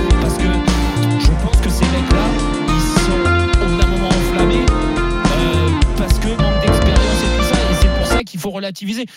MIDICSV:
0, 0, Header, 1, 8, 480
1, 0, Start_track
1, 0, Key_signature, -2, "major"
1, 0, Tempo, 571429
1, 89, Time_signature, 4, 2, 24, 8
1, 6886, End_track
2, 0, Start_track
2, 0, Title_t, "Synth bell"
2, 0, Program_c, 0, 98
2, 1533, Note_on_c, 0, 84, 72
2, 1754, Note_off_c, 0, 84, 0
2, 1770, Note_on_c, 0, 86, 84
2, 2216, Note_off_c, 0, 86, 0
2, 2254, Note_on_c, 0, 87, 89
2, 2475, Note_off_c, 0, 87, 0
2, 2496, Note_on_c, 0, 89, 86
2, 2716, Note_off_c, 0, 89, 0
2, 2737, Note_on_c, 0, 89, 83
2, 3899, Note_off_c, 0, 89, 0
2, 3934, Note_on_c, 0, 87, 83
2, 4155, Note_off_c, 0, 87, 0
2, 4176, Note_on_c, 0, 89, 82
2, 4859, Note_off_c, 0, 89, 0
2, 5365, Note_on_c, 0, 86, 80
2, 5813, Note_off_c, 0, 86, 0
2, 5846, Note_on_c, 0, 84, 80
2, 6182, Note_off_c, 0, 84, 0
2, 6208, Note_on_c, 0, 86, 80
2, 6543, Note_off_c, 0, 86, 0
2, 6569, Note_on_c, 0, 86, 80
2, 6792, Note_off_c, 0, 86, 0
2, 6807, Note_on_c, 0, 89, 95
2, 6886, Note_off_c, 0, 89, 0
2, 6886, End_track
3, 0, Start_track
3, 0, Title_t, "Lead electric guitar"
3, 0, Program_c, 1, 29
3, 101, Note_on_c, 1, 62, 96
3, 164, Note_off_c, 1, 62, 0
3, 341, Note_on_c, 1, 62, 81
3, 1021, Note_off_c, 1, 62, 0
3, 1538, Note_on_c, 1, 60, 84
3, 1757, Note_off_c, 1, 60, 0
3, 1780, Note_on_c, 1, 62, 98
3, 2256, Note_off_c, 1, 62, 0
3, 2259, Note_on_c, 1, 63, 101
3, 2497, Note_off_c, 1, 63, 0
3, 2500, Note_on_c, 1, 65, 104
3, 2718, Note_off_c, 1, 65, 0
3, 2737, Note_on_c, 1, 65, 106
3, 3936, Note_off_c, 1, 65, 0
3, 3940, Note_on_c, 1, 63, 101
3, 4178, Note_off_c, 1, 63, 0
3, 4181, Note_on_c, 1, 65, 96
3, 4862, Note_off_c, 1, 65, 0
3, 5374, Note_on_c, 1, 74, 97
3, 5850, Note_off_c, 1, 74, 0
3, 5853, Note_on_c, 1, 72, 110
3, 6209, Note_off_c, 1, 72, 0
3, 6212, Note_on_c, 1, 74, 99
3, 6566, Note_off_c, 1, 74, 0
3, 6576, Note_on_c, 1, 74, 89
3, 6812, Note_on_c, 1, 77, 101
3, 6820, Note_off_c, 1, 74, 0
3, 6886, Note_off_c, 1, 77, 0
3, 6886, End_track
4, 0, Start_track
4, 0, Title_t, "Grand piano"
4, 0, Program_c, 2, 0
4, 0, Control_c, 2, 64, 127
4, 0, Note_on_c, 2, 53, 86
4, 0, Note_on_c, 2, 58, 79
4, 0, Note_on_c, 2, 62, 76
4, 0, Note_on_c, 2, 67, 94
4, 79, Note_off_c, 2, 53, 0
4, 79, Note_on_c, 2, 53, 68
4, 83, Note_off_c, 2, 58, 0
4, 83, Note_on_c, 2, 58, 62
4, 87, Note_off_c, 2, 62, 0
4, 87, Note_on_c, 2, 62, 64
4, 90, Note_off_c, 2, 67, 0
4, 90, Note_on_c, 2, 67, 78
4, 99, Control_c, 2, 64, 0
4, 237, Control_c, 2, 64, 127
4, 901, Note_off_c, 2, 53, 0
4, 903, Note_off_c, 2, 58, 0
4, 905, Note_off_c, 2, 62, 0
4, 907, Note_off_c, 2, 67, 0
4, 1762, Note_on_c, 2, 51, 74
4, 1764, Note_on_c, 2, 57, 71
4, 1768, Note_on_c, 2, 60, 71
4, 1770, Note_on_c, 2, 65, 83
4, 1781, Control_c, 2, 64, 0
4, 1924, Control_c, 2, 64, 127
4, 2582, Note_off_c, 2, 51, 0
4, 2584, Note_off_c, 2, 57, 0
4, 2585, Note_off_c, 2, 60, 0
4, 2587, Note_off_c, 2, 65, 0
4, 3683, Note_on_c, 2, 51, 84
4, 3687, Note_on_c, 2, 57, 80
4, 3689, Note_on_c, 2, 60, 80
4, 3692, Note_on_c, 2, 65, 94
4, 3890, Note_off_c, 2, 51, 0
4, 3892, Note_off_c, 2, 57, 0
4, 3893, Note_off_c, 2, 60, 0
4, 3895, Note_off_c, 2, 65, 0
4, 3924, Note_on_c, 2, 51, 67
4, 3926, Note_on_c, 2, 57, 65
4, 3930, Note_on_c, 2, 60, 63
4, 3933, Note_on_c, 2, 65, 78
4, 4744, Note_off_c, 2, 51, 0
4, 4745, Note_off_c, 2, 57, 0
4, 4747, Note_off_c, 2, 60, 0
4, 4748, Note_off_c, 2, 65, 0
4, 5604, Note_on_c, 2, 51, 89
4, 5606, Note_on_c, 2, 57, 83
4, 5611, Note_on_c, 2, 60, 84
4, 5614, Note_on_c, 2, 65, 92
4, 5811, Note_off_c, 2, 51, 0
4, 5812, Note_off_c, 2, 57, 0
4, 5814, Note_off_c, 2, 60, 0
4, 5816, Note_off_c, 2, 65, 0
4, 5842, Note_on_c, 2, 53, 69
4, 5845, Note_on_c, 2, 58, 64
4, 5848, Note_on_c, 2, 60, 66
4, 5849, Note_on_c, 2, 62, 65
4, 5853, Note_on_c, 2, 70, 76
4, 5860, Control_c, 2, 64, 0
4, 6017, Control_c, 2, 64, 127
4, 6663, Note_off_c, 2, 53, 0
4, 6664, Note_off_c, 2, 58, 0
4, 6666, Note_off_c, 2, 60, 0
4, 6666, Note_off_c, 2, 62, 0
4, 6668, Note_off_c, 2, 70, 0
4, 6802, Note_on_c, 2, 53, 72
4, 6805, Note_on_c, 2, 58, 72
4, 6807, Note_on_c, 2, 60, 73
4, 6810, Note_on_c, 2, 62, 72
4, 6812, Note_on_c, 2, 70, 84
4, 6886, Note_off_c, 2, 53, 0
4, 6886, Note_off_c, 2, 58, 0
4, 6886, Note_off_c, 2, 60, 0
4, 6886, Note_off_c, 2, 62, 0
4, 6886, Note_off_c, 2, 70, 0
4, 6886, End_track
5, 0, Start_track
5, 0, Title_t, "Ambient pad"
5, 0, Program_c, 3, 92
5, 0, Note_on_c, 3, 50, 77
5, 0, Note_on_c, 3, 53, 73
5, 88, Note_on_c, 3, 55, 69
5, 88, Note_on_c, 3, 58, 69
5, 91, Note_on_c, 3, 65, 89
5, 1736, Note_off_c, 3, 50, 0
5, 1752, Note_off_c, 3, 55, 0
5, 1752, Note_off_c, 3, 58, 0
5, 1765, Note_on_c, 3, 51, 74
5, 1765, Note_on_c, 3, 57, 71
5, 1766, Note_on_c, 3, 60, 71
5, 5813, Note_off_c, 3, 51, 0
5, 5813, Note_off_c, 3, 57, 0
5, 5814, Note_off_c, 3, 60, 0
5, 5816, Note_off_c, 3, 53, 0
5, 5816, Note_off_c, 3, 65, 0
5, 5847, Note_on_c, 3, 65, 92
5, 5848, Note_on_c, 3, 53, 78
5, 5849, Note_on_c, 3, 50, 85
5, 5849, Note_on_c, 3, 58, 77
5, 5850, Note_on_c, 3, 60, 78
5, 6886, Note_off_c, 3, 50, 0
5, 6886, Note_off_c, 3, 53, 0
5, 6886, Note_off_c, 3, 58, 0
5, 6886, Note_off_c, 3, 60, 0
5, 6886, Note_off_c, 3, 65, 0
5, 6886, End_track
6, 0, Start_track
6, 0, Title_t, "Overdriven electric guitar"
6, 0, Program_c, 4, 29
6, 5842, Note_on_c, 4, 46, 78
6, 5851, Note_on_c, 4, 53, 83
6, 5862, Note_on_c, 4, 58, 92
6, 6067, Note_off_c, 4, 58, 0
6, 6077, Note_on_c, 4, 58, 63
6, 6085, Note_off_c, 4, 46, 0
6, 6090, Note_off_c, 4, 53, 0
6, 6106, Note_on_c, 4, 53, 47
6, 6799, Note_on_c, 4, 46, 63
6, 6804, Note_off_c, 4, 53, 0
6, 6814, Note_on_c, 4, 53, 69
6, 6824, Note_off_c, 4, 58, 0
6, 6828, Note_on_c, 4, 58, 67
6, 6886, Note_off_c, 4, 46, 0
6, 6886, Note_off_c, 4, 53, 0
6, 6886, Note_off_c, 4, 58, 0
6, 6886, End_track
7, 0, Start_track
7, 0, Title_t, "Analog synth bass"
7, 0, Program_c, 5, 38
7, 88, Note_on_c, 5, 34, 108
7, 261, Note_off_c, 5, 34, 0
7, 329, Note_on_c, 5, 34, 99
7, 502, Note_off_c, 5, 34, 0
7, 567, Note_on_c, 5, 34, 106
7, 741, Note_off_c, 5, 34, 0
7, 808, Note_on_c, 5, 46, 109
7, 981, Note_off_c, 5, 46, 0
7, 1051, Note_on_c, 5, 34, 107
7, 1223, Note_off_c, 5, 34, 0
7, 1289, Note_on_c, 5, 34, 111
7, 1529, Note_on_c, 5, 38, 101
7, 1542, Note_off_c, 5, 34, 0
7, 1702, Note_off_c, 5, 38, 0
7, 1770, Note_on_c, 5, 29, 107
7, 2115, Note_off_c, 5, 29, 0
7, 2249, Note_on_c, 5, 29, 97
7, 2422, Note_off_c, 5, 29, 0
7, 2490, Note_on_c, 5, 29, 103
7, 2662, Note_off_c, 5, 29, 0
7, 2729, Note_on_c, 5, 41, 103
7, 2902, Note_off_c, 5, 41, 0
7, 2970, Note_on_c, 5, 29, 111
7, 3143, Note_off_c, 5, 29, 0
7, 3209, Note_on_c, 5, 29, 107
7, 3382, Note_off_c, 5, 29, 0
7, 3450, Note_on_c, 5, 29, 95
7, 3623, Note_off_c, 5, 29, 0
7, 3689, Note_on_c, 5, 31, 100
7, 3862, Note_off_c, 5, 31, 0
7, 3929, Note_on_c, 5, 29, 109
7, 4102, Note_off_c, 5, 29, 0
7, 4169, Note_on_c, 5, 29, 93
7, 4342, Note_off_c, 5, 29, 0
7, 4409, Note_on_c, 5, 29, 106
7, 4582, Note_off_c, 5, 29, 0
7, 4649, Note_on_c, 5, 41, 106
7, 4822, Note_off_c, 5, 41, 0
7, 4889, Note_on_c, 5, 29, 105
7, 5062, Note_off_c, 5, 29, 0
7, 5128, Note_on_c, 5, 29, 93
7, 5301, Note_off_c, 5, 29, 0
7, 5369, Note_on_c, 5, 33, 100
7, 5541, Note_off_c, 5, 33, 0
7, 5607, Note_on_c, 5, 33, 96
7, 5781, Note_off_c, 5, 33, 0
7, 5848, Note_on_c, 5, 34, 120
7, 6021, Note_off_c, 5, 34, 0
7, 6089, Note_on_c, 5, 34, 98
7, 6262, Note_off_c, 5, 34, 0
7, 6329, Note_on_c, 5, 34, 102
7, 6502, Note_off_c, 5, 34, 0
7, 6569, Note_on_c, 5, 34, 110
7, 6742, Note_off_c, 5, 34, 0
7, 6808, Note_on_c, 5, 34, 104
7, 6886, Note_off_c, 5, 34, 0
7, 6886, End_track
8, 0, Start_track
8, 0, Title_t, "Drums"
8, 88, Note_on_c, 9, 36, 106
8, 88, Note_on_c, 9, 42, 87
8, 172, Note_off_c, 9, 36, 0
8, 172, Note_off_c, 9, 42, 0
8, 207, Note_on_c, 9, 42, 51
8, 291, Note_off_c, 9, 42, 0
8, 328, Note_on_c, 9, 42, 68
8, 412, Note_off_c, 9, 42, 0
8, 450, Note_on_c, 9, 42, 41
8, 534, Note_off_c, 9, 42, 0
8, 568, Note_on_c, 9, 38, 119
8, 568, Note_on_c, 9, 54, 66
8, 652, Note_off_c, 9, 38, 0
8, 652, Note_off_c, 9, 54, 0
8, 690, Note_on_c, 9, 42, 55
8, 774, Note_off_c, 9, 42, 0
8, 811, Note_on_c, 9, 42, 63
8, 895, Note_off_c, 9, 42, 0
8, 930, Note_on_c, 9, 42, 47
8, 1014, Note_off_c, 9, 42, 0
8, 1047, Note_on_c, 9, 42, 78
8, 1050, Note_on_c, 9, 36, 89
8, 1131, Note_off_c, 9, 42, 0
8, 1134, Note_off_c, 9, 36, 0
8, 1170, Note_on_c, 9, 42, 47
8, 1254, Note_off_c, 9, 42, 0
8, 1289, Note_on_c, 9, 36, 88
8, 1290, Note_on_c, 9, 42, 78
8, 1373, Note_off_c, 9, 36, 0
8, 1374, Note_off_c, 9, 42, 0
8, 1412, Note_on_c, 9, 42, 54
8, 1496, Note_off_c, 9, 42, 0
8, 1533, Note_on_c, 9, 38, 118
8, 1533, Note_on_c, 9, 54, 56
8, 1617, Note_off_c, 9, 38, 0
8, 1617, Note_off_c, 9, 54, 0
8, 1652, Note_on_c, 9, 42, 52
8, 1736, Note_off_c, 9, 42, 0
8, 1770, Note_on_c, 9, 36, 104
8, 1770, Note_on_c, 9, 49, 73
8, 1854, Note_off_c, 9, 36, 0
8, 1854, Note_off_c, 9, 49, 0
8, 1891, Note_on_c, 9, 42, 53
8, 1975, Note_off_c, 9, 42, 0
8, 2009, Note_on_c, 9, 42, 93
8, 2093, Note_off_c, 9, 42, 0
8, 2130, Note_on_c, 9, 42, 55
8, 2214, Note_off_c, 9, 42, 0
8, 2250, Note_on_c, 9, 42, 66
8, 2334, Note_off_c, 9, 42, 0
8, 2371, Note_on_c, 9, 42, 39
8, 2455, Note_off_c, 9, 42, 0
8, 2490, Note_on_c, 9, 38, 120
8, 2490, Note_on_c, 9, 54, 67
8, 2574, Note_off_c, 9, 38, 0
8, 2574, Note_off_c, 9, 54, 0
8, 2609, Note_on_c, 9, 42, 55
8, 2693, Note_off_c, 9, 42, 0
8, 2732, Note_on_c, 9, 42, 64
8, 2816, Note_off_c, 9, 42, 0
8, 2851, Note_on_c, 9, 42, 53
8, 2935, Note_off_c, 9, 42, 0
8, 2968, Note_on_c, 9, 42, 88
8, 2971, Note_on_c, 9, 36, 91
8, 3052, Note_off_c, 9, 42, 0
8, 3055, Note_off_c, 9, 36, 0
8, 3091, Note_on_c, 9, 42, 49
8, 3175, Note_off_c, 9, 42, 0
8, 3208, Note_on_c, 9, 42, 75
8, 3209, Note_on_c, 9, 36, 89
8, 3292, Note_off_c, 9, 42, 0
8, 3293, Note_off_c, 9, 36, 0
8, 3330, Note_on_c, 9, 42, 57
8, 3414, Note_off_c, 9, 42, 0
8, 3449, Note_on_c, 9, 54, 59
8, 3450, Note_on_c, 9, 38, 118
8, 3533, Note_off_c, 9, 54, 0
8, 3534, Note_off_c, 9, 38, 0
8, 3569, Note_on_c, 9, 42, 54
8, 3653, Note_off_c, 9, 42, 0
8, 3686, Note_on_c, 9, 42, 69
8, 3770, Note_off_c, 9, 42, 0
8, 3808, Note_on_c, 9, 42, 52
8, 3892, Note_off_c, 9, 42, 0
8, 3928, Note_on_c, 9, 42, 88
8, 3929, Note_on_c, 9, 36, 110
8, 4012, Note_off_c, 9, 42, 0
8, 4013, Note_off_c, 9, 36, 0
8, 4045, Note_on_c, 9, 42, 52
8, 4129, Note_off_c, 9, 42, 0
8, 4167, Note_on_c, 9, 42, 73
8, 4251, Note_off_c, 9, 42, 0
8, 4288, Note_on_c, 9, 42, 41
8, 4372, Note_off_c, 9, 42, 0
8, 4409, Note_on_c, 9, 38, 121
8, 4409, Note_on_c, 9, 54, 67
8, 4493, Note_off_c, 9, 38, 0
8, 4493, Note_off_c, 9, 54, 0
8, 4529, Note_on_c, 9, 42, 57
8, 4613, Note_off_c, 9, 42, 0
8, 4648, Note_on_c, 9, 42, 66
8, 4732, Note_off_c, 9, 42, 0
8, 4767, Note_on_c, 9, 42, 53
8, 4851, Note_off_c, 9, 42, 0
8, 4884, Note_on_c, 9, 42, 84
8, 4889, Note_on_c, 9, 36, 91
8, 4968, Note_off_c, 9, 42, 0
8, 4973, Note_off_c, 9, 36, 0
8, 5007, Note_on_c, 9, 42, 48
8, 5091, Note_off_c, 9, 42, 0
8, 5126, Note_on_c, 9, 42, 79
8, 5127, Note_on_c, 9, 36, 87
8, 5210, Note_off_c, 9, 42, 0
8, 5211, Note_off_c, 9, 36, 0
8, 5249, Note_on_c, 9, 42, 58
8, 5333, Note_off_c, 9, 42, 0
8, 5367, Note_on_c, 9, 48, 61
8, 5451, Note_off_c, 9, 48, 0
8, 5607, Note_on_c, 9, 45, 90
8, 5691, Note_off_c, 9, 45, 0
8, 5728, Note_on_c, 9, 43, 94
8, 5812, Note_off_c, 9, 43, 0
8, 5847, Note_on_c, 9, 57, 102
8, 5848, Note_on_c, 9, 36, 100
8, 5931, Note_off_c, 9, 57, 0
8, 5932, Note_off_c, 9, 36, 0
8, 6087, Note_on_c, 9, 42, 66
8, 6171, Note_off_c, 9, 42, 0
8, 6329, Note_on_c, 9, 38, 122
8, 6329, Note_on_c, 9, 42, 84
8, 6329, Note_on_c, 9, 54, 65
8, 6413, Note_off_c, 9, 38, 0
8, 6413, Note_off_c, 9, 42, 0
8, 6413, Note_off_c, 9, 54, 0
8, 6569, Note_on_c, 9, 36, 93
8, 6570, Note_on_c, 9, 42, 63
8, 6653, Note_off_c, 9, 36, 0
8, 6654, Note_off_c, 9, 42, 0
8, 6808, Note_on_c, 9, 42, 86
8, 6886, Note_off_c, 9, 42, 0
8, 6886, End_track
0, 0, End_of_file